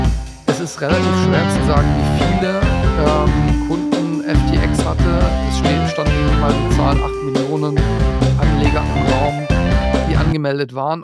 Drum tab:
HH |o-o-o-o---------|o-o-o-o-o-o-o-o-|o-o-o-o-o-o-o-o-|o-o-o-o-o-o-o-o-|
SD |----o---oo------|----o-------o---|--o-o-------o---|----o-------o-o-|
T1 |-----------o----|----------------|----------------|----------------|
T2 |------------o---|----------------|----------------|----------------|
FT |--------------oo|----------------|----------------|----------------|
BD |o---------------|o-------o-o---o-|o-------o-o---o-|o-------o-o---o-|

HH |o-o-o-o-o-o-o-o-|o-o-o-o-o-o-o-o-|
SD |----o-------o-o-|----o-------o-o-|
T1 |----------------|----------------|
T2 |----------------|----------------|
FT |----------------|----------------|
BD |o-------o-o---o-|o-------o-o---o-|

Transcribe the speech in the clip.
Es ist relativ schwer zu sagen, wie viele ähm, Kunden FTX hatte. Es stand irgendwie mal die Zahl 8 Millionen Anleger im Raum, die angemeldet waren.